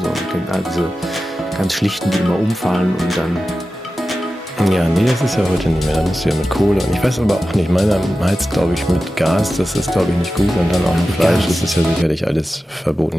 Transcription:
Already playing: string machine G#4 E5 D#6
0.04 grand piano B3 D#4 E4 G#4 D#5, closed hi-hat, tambourine
0.16 grand piano B3 D#4 E4 G#4 D#5, clap, closed hi-hat, tambourine
0.29 tambourine, high woodblock
0.40 string machine B4 C#6
0.53 closed hi-hat, tambourine
0.65 grand piano C#4 E4 G#4 B4 F#5, closed hi-hat, tambourine
0.78 tambourine, high woodblock
1.03 grand piano C#4 E4 G#4 B4 E5, closed hi-hat, tambourine, high conga
1.14 clap, closed hi-hat, tambourine
1.28 tambourine
1.39 grand piano C#4 E4 G#4 B4 E5, high conga
1.52 closed hi-hat, tambourine, high conga
1.63 string machine A4 F#5 E6, closed hi-hat, tambourine, riser
1.76 tambourine
1.88 high woodblock
2.01 grand piano A3 C#4 E4 F#4 C#5, closed hi-hat, tambourine
2.13 grand piano A3 C#4 E4 F#4 C#5, clap, closed hi-hat, tambourine
2.26 tambourine, high woodblock
2.37 string machine B4 A5 D#6
2.50 closed hi-hat, tambourine
2.62 grand piano B3 D#4 F#4 A4 F#5, closed hi-hat, tambourine
2.75 tambourine, high woodblock
2.99 grand piano B3 D#4 F#4 A4 D#5, clap, closed hi-hat, tambourine, high conga
3.11 clap, closed hi-hat, tambourine
3.24 tambourine
3.36 grand piano B3 D#4 E4 G#4 D#5, string machine G#4 E5, high conga
3.48 closed hi-hat, tambourine, high conga
3.60 closed hi-hat, tambourine
3.74 tambourine
3.85 high woodblock
3.98 grand piano B3 D#4 E4 G#4 D#5, closed hi-hat, tambourine
4.09 grand piano B3 D#4 E4 G#4 D#5, clap, closed hi-hat, tambourine
4.22 tambourine, high woodblock
4.34 string machine B4 C#6
4.47 closed hi-hat, tambourine
4.59 grand piano C#4 E4 G#4 B4 F#5, closed hi-hat, tambourine
4.71 tambourine, high woodblock
4.96 grand piano C#4 E4 G#4 B4 E5, closed hi-hat, tambourine, high conga
5.08 clap, closed hi-hat, tambourine
5.21 grand piano C#4 E4 G#4 B4 E5, tambourine
5.32 grand piano C#4 E4 G#4 B4 F#5, high conga
5.45 closed hi-hat, tambourine, high conga
5.56 fm bass F#1, string machine A4 F#5 E6, kick, snare, closed hi-hat, tambourine, riser
5.70 tambourine
5.81 open hi-hat
5.94 fm bass E1, grand piano E4 F#4 A4 C#5 F#5, closed hi-hat, tambourine
6.06 grand piano E4 F#4 A4 C#5, kick, snare, closed hi-hat, tambourine
6.19 tambourine
6.31 string machine D#5 B5, open hi-hat
6.44 fm bass B1, closed hi-hat, tambourine
6.54 grand piano D#4 F#4 A4 B4 G#5, kick, snare, closed hi-hat, tambourine
6.68 tambourine
6.80 open hi-hat
6.93 grand piano D#4 F#4 A4 B4 F#5, closed hi-hat, tambourine, high conga
7.04 kick, snare, closed hi-hat, tambourine
7.17 fm bass D#2, tambourine
7.29 grand piano D#4 E4 G#4 B4 E5, string machine G#4 E5 D#6, open hi-hat, high conga
7.42 fm bass E2, closed hi-hat, tambourine, high conga
7.54 fm bass E2, kick, snare, closed hi-hat, tambourine
7.67 tambourine
7.78 open hi-hat
7.91 fm bass B1, grand piano D#4 E4 G#4 B4 E5, closed hi-hat, tambourine
8.03 grand piano D#4 E4 G#4 B4 E5, kick, snare, closed hi-hat, tambourine
8.16 tambourine
8.27 string machine B4 C#6, open hi-hat
8.40 fm bass C#2, closed hi-hat, tambourine
8.52 grand piano C#4 E4 G#4 B4 F#5, kick, snare, closed hi-hat, tambourine
8.65 tambourine
8.77 open hi-hat
8.89 fm bass C#2, grand piano C#4 E4 G#4 B4 E5, closed hi-hat, tambourine, high conga
9.01 kick, snare, closed hi-hat, tambourine
9.14 tambourine
9.26 grand piano C#4 E4 G#4 B4 E5, open hi-hat, high conga
9.39 closed hi-hat, tambourine, high conga
9.50 fm bass F#1, string machine A4 F#5 E6, kick, snare, closed hi-hat, tambourine
9.63 tambourine
9.75 open hi-hat
9.88 fm bass E1, grand piano E4 F#4 A4 C#5 F#5, closed hi-hat, tambourine
10.00 grand piano E4 A4 C#5, kick, snare, closed hi-hat, tambourine
10.12 tambourine
10.24 string machine D#5 B5, open hi-hat
10.37 fm bass B1, closed hi-hat, tambourine
10.49 grand piano D#4 F#4 A4 B4 G#5, kick, snare, closed hi-hat, tambourine
10.61 tambourine
10.73 open hi-hat
10.86 grand piano D#4 F#4 A4 B4 F#5, closed hi-hat, tambourine, high conga
10.98 kick, snare, closed hi-hat, tambourine
11.11 fm bass D#2, tambourine
11.22 grand piano D#4 E4 G#4 B4 E5, string machine G#4 E5 D#6, open hi-hat, high conga
11.35 fm bass E2, closed hi-hat, tambourine, high conga
11.47 fm bass E2, kick, snare, closed hi-hat, tambourine
11.60 tambourine
11.72 open hi-hat
11.84 fm bass B1, grand piano D#4 E4 G#4 B4 E5, closed hi-hat, tambourine
11.96 grand piano D#4 E4 B4, kick, snare, closed hi-hat, tambourine

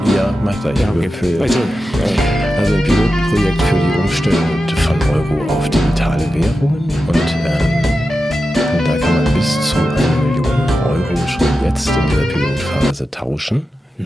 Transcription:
Already playing: upright piano G3 C4 D4 E4 G4
0.05 upright bass C2, clean electric guitar C3 A3, snare, closed hi-hat
0.51 upright bass C2, clean electric guitar C3 A3, closed hi-hat
0.76 upright bass F2, clean electric guitar C3 G3, kick, snare, closed hi-hat
1.23 upright bass F2, clean electric guitar C3 G3, closed hi-hat
1.47 upright bass A2, clean electric guitar C3 A3, snare, closed hi-hat
1.93 upright bass A2, clean electric guitar C3 A3, kick, closed hi-hat
2.17 upright bass G1, clean electric guitar G2 D3, upright piano A3 B3 D4 F4 G4, lead electric guitar F5, kick, closed hi-hat
2.43 lead electric guitar D5
2.64 upright bass G1, clean electric guitar G2 D3, lead electric guitar A#4, closed hi-hat
2.87 upright bass G1, clean electric guitar G2 E3, lead electric guitar G4, snare, closed hi-hat
3.13 lead electric guitar F4
3.34 upright bass G1, clean electric guitar G2 E3, lead electric guitar G4, closed hi-hat
3.59 upright bass C2, clean electric guitar G2 D3, upright piano A3 B3 D4 F4 A4, kick, closed hi-hat
4.05 upright bass C2, clean electric guitar G2 D3, snare, closed hi-hat
4.29 upright bass E2, clean electric guitar G2 E3, snare, closed hi-hat
4.77 upright bass E2, clean electric guitar G2 E3, kick, closed hi-hat
5.01 upright bass G1, clean electric guitar G2 D3, kick, closed hi-hat
5.47 upright bass G1, clean electric guitar G2 D3, upright piano A3 B3 D4 G4 F5, closed hi-hat
5.71 upright bass G1, clean electric guitar G2 E3, snare, closed hi-hat
6.18 upright bass G1, clean electric guitar G2 E3, closed hi-hat
6.42 upright bass C2, clean electric guitar G2 D3, kick, snare, closed hi-hat
6.89 upright bass C2, clean electric guitar G2 D3, snare, closed hi-hat
7.13 upright bass E2, clean electric guitar G2 E3, lead electric guitar E5, snare, closed hi-hat
7.59 upright bass E2, clean electric guitar G2 E3, kick, closed hi-hat
7.83 upright bass D2, clean electric guitar D3 A3, kick, closed hi-hat
8.10 lead electric guitar D5
8.29 upright bass D2, clean electric guitar D3 A3, lead electric guitar E5, closed hi-hat
8.54 upright bass D2, clean electric guitar D3 B3, lead electric guitar D5, snare, closed hi-hat
8.79 lead electric guitar B4
9.00 upright bass D2, clean electric guitar D3 B3, upright piano A3 D4 E4 F#4, lead electric guitar C5, snare, closed hi-hat
9.26 upright bass G2, clean electric guitar D3 A3, kick, snare, closed hi-hat
9.72 upright bass G2, clean electric guitar D3 A3, upright piano A3 C4 D4 E4 F#4, closed hi-hat
9.96 upright bass B2, clean electric guitar D3 B3, snare, closed hi-hat
10.44 upright bass B2, clean electric guitar D3 B3, harmonica F5, kick, closed hi-hat
10.68 upright bass C2, clean electric guitar C3 G3, upright piano A#3 C4 D4 E4 G4, harmonica D5, kick, closed hi-hat
10.94 harmonica C5
11.14 upright bass C2, clean electric guitar C3 G3, harmonica G4, snare, closed hi-hat
11.38 upright bass C2, clean electric guitar C3 A3, snare, closed hi-hat
11.85 upright bass C2, clean electric guitar C3 A3, upright piano G3 C4 D4 E4 G4, lead electric guitar G4, closed hi-hat
12.10 upright bass F2, clean electric guitar C3 G3, lead electric guitar A#4, kick, closed hi-hat
12.35 lead electric guitar C5
12.56 upright bass F2, clean electric guitar C3 G3, snare, closed hi-hat
12.80 upright bass A2, clean electric guitar C3 A3, snare, closed hi-hat

